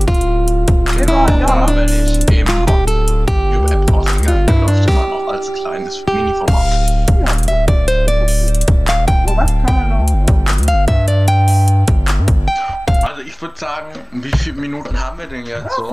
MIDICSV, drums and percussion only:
0, 0, Header, 1, 2, 480
1, 0, Start_track
1, 0, Key_signature, -1, "minor"
1, 0, Tempo, 400000
1, 94, Time_signature, 4, 2, 24, 8
1, 15678, End_track
2, 0, Start_track
2, 0, Title_t, "Drums"
2, 13, Note_on_c, 9, 42, 55
2, 93, Note_off_c, 9, 42, 0
2, 93, Note_on_c, 9, 36, 112
2, 93, Note_on_c, 9, 42, 58
2, 173, Note_off_c, 9, 42, 0
2, 173, Note_on_c, 9, 42, 57
2, 213, Note_off_c, 9, 36, 0
2, 253, Note_off_c, 9, 42, 0
2, 253, Note_on_c, 9, 42, 59
2, 373, Note_off_c, 9, 42, 0
2, 571, Note_on_c, 9, 42, 78
2, 691, Note_off_c, 9, 42, 0
2, 812, Note_on_c, 9, 42, 89
2, 814, Note_on_c, 9, 36, 99
2, 932, Note_off_c, 9, 42, 0
2, 934, Note_off_c, 9, 36, 0
2, 1053, Note_on_c, 9, 39, 114
2, 1053, Note_on_c, 9, 42, 49
2, 1116, Note_off_c, 9, 42, 0
2, 1116, Note_on_c, 9, 42, 47
2, 1173, Note_off_c, 9, 39, 0
2, 1180, Note_off_c, 9, 42, 0
2, 1180, Note_on_c, 9, 42, 49
2, 1237, Note_off_c, 9, 42, 0
2, 1237, Note_on_c, 9, 42, 51
2, 1294, Note_off_c, 9, 42, 0
2, 1294, Note_on_c, 9, 42, 80
2, 1414, Note_off_c, 9, 42, 0
2, 1532, Note_on_c, 9, 42, 78
2, 1533, Note_on_c, 9, 36, 102
2, 1652, Note_off_c, 9, 42, 0
2, 1653, Note_off_c, 9, 36, 0
2, 1772, Note_on_c, 9, 42, 69
2, 1892, Note_off_c, 9, 42, 0
2, 2013, Note_on_c, 9, 42, 84
2, 2133, Note_off_c, 9, 42, 0
2, 2254, Note_on_c, 9, 46, 88
2, 2374, Note_off_c, 9, 46, 0
2, 2493, Note_on_c, 9, 42, 44
2, 2573, Note_off_c, 9, 42, 0
2, 2573, Note_on_c, 9, 42, 58
2, 2653, Note_off_c, 9, 42, 0
2, 2653, Note_on_c, 9, 42, 78
2, 2731, Note_off_c, 9, 42, 0
2, 2731, Note_on_c, 9, 42, 86
2, 2734, Note_on_c, 9, 36, 98
2, 2851, Note_off_c, 9, 42, 0
2, 2854, Note_off_c, 9, 36, 0
2, 2973, Note_on_c, 9, 42, 56
2, 2974, Note_on_c, 9, 39, 115
2, 3093, Note_off_c, 9, 42, 0
2, 3094, Note_off_c, 9, 39, 0
2, 3214, Note_on_c, 9, 36, 101
2, 3214, Note_on_c, 9, 42, 86
2, 3334, Note_off_c, 9, 36, 0
2, 3334, Note_off_c, 9, 42, 0
2, 3453, Note_on_c, 9, 42, 77
2, 3573, Note_off_c, 9, 42, 0
2, 3692, Note_on_c, 9, 42, 70
2, 3812, Note_off_c, 9, 42, 0
2, 3933, Note_on_c, 9, 36, 111
2, 3933, Note_on_c, 9, 42, 83
2, 4053, Note_off_c, 9, 36, 0
2, 4053, Note_off_c, 9, 42, 0
2, 4412, Note_on_c, 9, 42, 81
2, 4532, Note_off_c, 9, 42, 0
2, 4652, Note_on_c, 9, 42, 88
2, 4654, Note_on_c, 9, 36, 98
2, 4772, Note_off_c, 9, 42, 0
2, 4774, Note_off_c, 9, 36, 0
2, 4893, Note_on_c, 9, 39, 117
2, 4893, Note_on_c, 9, 42, 49
2, 4956, Note_off_c, 9, 42, 0
2, 4956, Note_on_c, 9, 42, 49
2, 5013, Note_off_c, 9, 39, 0
2, 5020, Note_off_c, 9, 42, 0
2, 5020, Note_on_c, 9, 42, 50
2, 5077, Note_off_c, 9, 42, 0
2, 5077, Note_on_c, 9, 42, 51
2, 5135, Note_off_c, 9, 42, 0
2, 5135, Note_on_c, 9, 42, 84
2, 5255, Note_off_c, 9, 42, 0
2, 5374, Note_on_c, 9, 36, 102
2, 5374, Note_on_c, 9, 42, 77
2, 5494, Note_off_c, 9, 36, 0
2, 5494, Note_off_c, 9, 42, 0
2, 5613, Note_on_c, 9, 42, 70
2, 5733, Note_off_c, 9, 42, 0
2, 5853, Note_on_c, 9, 36, 110
2, 5853, Note_on_c, 9, 38, 90
2, 5973, Note_off_c, 9, 36, 0
2, 5973, Note_off_c, 9, 38, 0
2, 7774, Note_on_c, 9, 36, 111
2, 7774, Note_on_c, 9, 42, 86
2, 7774, Note_on_c, 9, 49, 102
2, 7894, Note_off_c, 9, 36, 0
2, 7894, Note_off_c, 9, 42, 0
2, 7894, Note_off_c, 9, 49, 0
2, 8253, Note_on_c, 9, 42, 81
2, 8373, Note_off_c, 9, 42, 0
2, 8492, Note_on_c, 9, 42, 91
2, 8495, Note_on_c, 9, 36, 100
2, 8612, Note_off_c, 9, 42, 0
2, 8615, Note_off_c, 9, 36, 0
2, 8734, Note_on_c, 9, 42, 51
2, 8735, Note_on_c, 9, 39, 120
2, 8797, Note_off_c, 9, 42, 0
2, 8797, Note_on_c, 9, 42, 49
2, 8855, Note_off_c, 9, 39, 0
2, 8861, Note_off_c, 9, 42, 0
2, 8861, Note_on_c, 9, 42, 52
2, 8917, Note_off_c, 9, 42, 0
2, 8917, Note_on_c, 9, 42, 52
2, 8975, Note_off_c, 9, 42, 0
2, 8975, Note_on_c, 9, 42, 85
2, 9095, Note_off_c, 9, 42, 0
2, 9214, Note_on_c, 9, 36, 110
2, 9215, Note_on_c, 9, 42, 82
2, 9334, Note_off_c, 9, 36, 0
2, 9335, Note_off_c, 9, 42, 0
2, 9454, Note_on_c, 9, 42, 72
2, 9574, Note_off_c, 9, 42, 0
2, 9695, Note_on_c, 9, 42, 85
2, 9815, Note_off_c, 9, 42, 0
2, 9935, Note_on_c, 9, 46, 90
2, 10055, Note_off_c, 9, 46, 0
2, 10175, Note_on_c, 9, 42, 45
2, 10254, Note_off_c, 9, 42, 0
2, 10254, Note_on_c, 9, 42, 62
2, 10335, Note_off_c, 9, 42, 0
2, 10335, Note_on_c, 9, 42, 80
2, 10412, Note_off_c, 9, 42, 0
2, 10412, Note_on_c, 9, 42, 88
2, 10415, Note_on_c, 9, 36, 100
2, 10532, Note_off_c, 9, 42, 0
2, 10535, Note_off_c, 9, 36, 0
2, 10653, Note_on_c, 9, 42, 59
2, 10654, Note_on_c, 9, 39, 115
2, 10773, Note_off_c, 9, 42, 0
2, 10774, Note_off_c, 9, 39, 0
2, 10894, Note_on_c, 9, 36, 106
2, 10894, Note_on_c, 9, 42, 84
2, 11014, Note_off_c, 9, 36, 0
2, 11014, Note_off_c, 9, 42, 0
2, 11133, Note_on_c, 9, 42, 77
2, 11253, Note_off_c, 9, 42, 0
2, 11373, Note_on_c, 9, 42, 69
2, 11493, Note_off_c, 9, 42, 0
2, 11613, Note_on_c, 9, 36, 112
2, 11613, Note_on_c, 9, 42, 83
2, 11733, Note_off_c, 9, 36, 0
2, 11733, Note_off_c, 9, 42, 0
2, 12092, Note_on_c, 9, 42, 81
2, 12212, Note_off_c, 9, 42, 0
2, 12332, Note_on_c, 9, 42, 87
2, 12334, Note_on_c, 9, 36, 100
2, 12452, Note_off_c, 9, 42, 0
2, 12454, Note_off_c, 9, 36, 0
2, 12573, Note_on_c, 9, 39, 122
2, 12573, Note_on_c, 9, 42, 49
2, 12636, Note_off_c, 9, 42, 0
2, 12636, Note_on_c, 9, 42, 51
2, 12693, Note_off_c, 9, 39, 0
2, 12700, Note_off_c, 9, 42, 0
2, 12700, Note_on_c, 9, 42, 52
2, 12756, Note_off_c, 9, 42, 0
2, 12756, Note_on_c, 9, 42, 52
2, 12814, Note_off_c, 9, 42, 0
2, 12814, Note_on_c, 9, 42, 84
2, 12934, Note_off_c, 9, 42, 0
2, 13053, Note_on_c, 9, 36, 106
2, 13053, Note_on_c, 9, 42, 79
2, 13173, Note_off_c, 9, 36, 0
2, 13173, Note_off_c, 9, 42, 0
2, 13292, Note_on_c, 9, 42, 71
2, 13412, Note_off_c, 9, 42, 0
2, 13533, Note_on_c, 9, 42, 86
2, 13653, Note_off_c, 9, 42, 0
2, 13773, Note_on_c, 9, 46, 88
2, 13893, Note_off_c, 9, 46, 0
2, 14012, Note_on_c, 9, 42, 76
2, 14132, Note_off_c, 9, 42, 0
2, 14251, Note_on_c, 9, 42, 88
2, 14254, Note_on_c, 9, 36, 104
2, 14371, Note_off_c, 9, 42, 0
2, 14374, Note_off_c, 9, 36, 0
2, 14493, Note_on_c, 9, 42, 58
2, 14494, Note_on_c, 9, 39, 122
2, 14613, Note_off_c, 9, 42, 0
2, 14614, Note_off_c, 9, 39, 0
2, 14734, Note_on_c, 9, 36, 104
2, 14734, Note_on_c, 9, 42, 83
2, 14854, Note_off_c, 9, 36, 0
2, 14854, Note_off_c, 9, 42, 0
2, 15453, Note_on_c, 9, 36, 113
2, 15453, Note_on_c, 9, 42, 59
2, 15533, Note_off_c, 9, 42, 0
2, 15533, Note_on_c, 9, 42, 60
2, 15573, Note_off_c, 9, 36, 0
2, 15613, Note_off_c, 9, 42, 0
2, 15613, Note_on_c, 9, 42, 58
2, 15678, Note_off_c, 9, 42, 0
2, 15678, End_track
0, 0, End_of_file